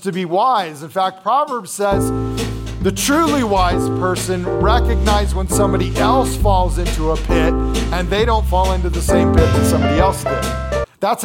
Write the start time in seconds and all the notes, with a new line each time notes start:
0.13 closed hi-hat
0.58 closed hi-hat
1.03 closed hi-hat
1.47 closed hi-hat
1.91 A1 C4 E4 G4 A4, brush sweep, kick
2.37 snare, hi-hat pedal
2.66 snare
2.81 G1, brush sweep, kick
2.96 snare
3.11 snare
3.26 snare, hi-hat pedal
3.56 G1, snare
3.70 A1 C4 E4 G4 A4, brush sweep, kick
4.16 snare, hi-hat pedal
4.46 D4 F4 G4 A#4
4.60 C2, brush sweep, kick
5.05 snare, hi-hat pedal
5.50 A1 C4 E4 G4 A4, brush sweep, kick
5.94 C4 E4 G4 C5, snare, hi-hat pedal
6.24 snare
6.40 G1, brush sweep, kick
6.85 snare, hi-hat pedal
7.15 snare
7.29 A1 C4 E4 G4 A4, brush sweep, kick
7.74 snare, hi-hat pedal
8.18 C2, brush sweep, kick
8.63 snare, hi-hat pedal
8.93 snare
9.08 F2 A3 C4 D4 G4 A4 D5, brush sweep, kick
9.37 C5 E5, kick, ride
9.53 A3 C4 D4 A4, hi-hat pedal
9.82 D5 F5
9.97 C2 A4 D5, brush sweep, kick
10.26 C5 E5
10.42 snare, hi-hat pedal
10.72 A#4 D5, snare